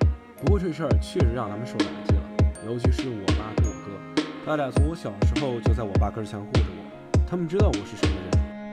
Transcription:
0.01 kick
0.47 kick
0.91 kick
1.20 kick
1.80 cross-stick, snare
2.09 kick
2.39 kick
2.84 kick
2.99 snare
3.28 kick, cross-stick, snare
3.58 kick
4.17 cross-stick, snare
4.77 kick
5.22 kick
5.36 snare
5.66 kick
5.95 kick
6.55 kick, snare
7.14 kick, closed hi-hat
7.60 kick
7.73 snare, closed hi-hat
8.03 kick, cross-stick, snare
8.33 kick, closed hi-hat

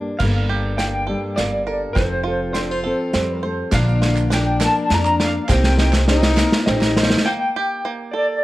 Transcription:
Already playing: G2 G3 A#3 D4 A4
0.18 G1 G2 G3 A#3 F5, kick, snare, crash
0.23 D4 A4
0.49 D4 G4
0.78 A#3 G5, snare, closed hi-hat
1.07 G3 D4 A4
1.36 G1 A#3 D5, snare, closed hi-hat
1.67 A4 A#4
1.93 F1 F3 C4 F4 C5, kick, snare, closed hi-hat
1.98 A4
2.24 F4 A4
2.54 C4 D4 C5, snare, closed hi-hat
2.71 F4
2.84 C4 A4
3.14 F2 G3 C4, snare, closed hi-hat
3.43 A3 C5
3.71 A#1 A#2 D3 F3 A#3 D4 A#4 F5, kick, snare, clap, closed hi-hat, shaker
3.89 shaker
4.02 F4, snare
4.16 clap, shaker
4.31 F3 A#3 D4 A#4 G5, snare, closed hi-hat
4.60 F3 A#3 D4 A#4 A5, snare, clap, shaker
4.76 shaker
4.90 F2 F3 A#3 D4 A#4, snare, closed hi-hat
4.94 A#5
5.05 clap, shaker
5.20 D5 F5, snare
5.47 C2 C3 G3 A#3 C4 D#4 A#4, kick, snare, clap, shaker
5.52 G5
5.64 snare
5.78 D#4, snare
5.92 snare, clap, shaker
6.07 G3 A#3 C4 D#4 A#4, snare
6.23 snare
6.37 A#3 D#4 A#4, snare, clap, shaker
6.52 snare
6.66 A1 G3 A#3 C4 D#4 D#5, snare, shaker
6.70 A#4
6.81 snare, clap, shaker
6.97 A#3 D#4 A#4 C5, snare, shaker
7.03 snare
7.10 snare, shaker
7.18 snare
7.26 A#3 G5
7.56 G4
7.85 A#3
8.12 A4 D5

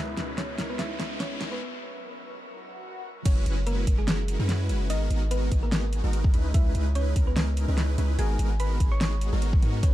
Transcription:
Already playing: C#2 G#3 B3 C#4 D#4 E4 B4 E5, riser
0.17 C#2 G#3 C#4 D#4 E4 B4, snare, closed hi-hat
0.38 C#4 C#5, snare, closed hi-hat
0.58 C#2 G#3 C#4 D#4 E4 A#4, snare, closed hi-hat
0.70 B3 B4
0.79 C#2 G#3 C#4 D#4 E4 B4 E5, snare, closed hi-hat
0.99 C#2 G#3 C#4 D#4 E4 B4, snare, closed hi-hat
1.20 C#4 C#5, snare, closed hi-hat
1.41 C#2 G#3 C#4 D#4 E4 A#4, snare, closed hi-hat
1.52 B3 B4
1.61 F#3 A#4
2.43 swell
3.25 F#1 G#3 C#4 E4 F#4 B4 C#5, kick, closed hi-hat, crash
3.46 F#1 G#3 C#4 E4 F#4 B4, closed hi-hat
3.67 A#3 A#4, closed hi-hat
3.87 F#1 E4 F#4, kick, closed hi-hat
3.98 G#3 G#4
4.08 snare, closed hi-hat
4.28 closed hi-hat
4.39 F#2 G#3 C#4 E4 F#4 B4
4.49 snare, closed hi-hat
4.69 F#1 G#3 C#4 E4 F#4 B4, closed hi-hat
4.90 G#1 G#3 B3 D#4 F#4 A#4 D#5, closed hi-hat
5.10 G#1 G#3 B3 D#4 F#4 A#4, closed hi-hat
5.31 B3 B4, closed hi-hat
5.52 G#1 G#3 B3 D#4 G#4, kick, closed hi-hat
5.63 A#3 A#4
5.72 snare, closed hi-hat
5.93 closed hi-hat
6.04 G#1 G#3 B3 D#4 F#4 A#4
6.13 closed hi-hat
6.24 kick
6.34 C#2 G#3 C#4 D#4 E4 B4, closed hi-hat
6.54 C#2 E4 E5, kick, closed hi-hat
6.75 C#2 G#3 C#4 D#4 E4 B4, closed hi-hat
6.95 C#4 C#5, closed hi-hat
7.16 C#2 G#3 C#4 D#4 E4 A#4, kick, closed hi-hat
7.27 B3 B4
7.36 snare, closed hi-hat
7.57 closed hi-hat
7.68 C#2 G#3 C#4 D#4 E4 B4
7.78 snare, closed hi-hat
7.98 C#2 G#3 C#4 D#4 E4 B4, closed hi-hat
8.19 G#1 G#3 B3 D#4 F#4 G#4 A#4 G#5, closed hi-hat
8.39 G#1 G#3 B3 D#4 F#4 A#4, closed hi-hat
8.60 B4 B5, closed hi-hat
8.80 G#1 G#3 B3 G#4, kick, closed hi-hat
8.92 C#5 C#6
9.01 snare, closed hi-hat
9.21 closed hi-hat
9.33 G#1 G#3 B3 D#4 F#4 A#4
9.42 closed hi-hat
9.53 kick
9.63 G#2 G#3 B3 D#4 F#4 A#4, closed hi-hat
9.83 F#1 G#3 C#4 E4 F#4 B4 C#5, kick, closed hi-hat

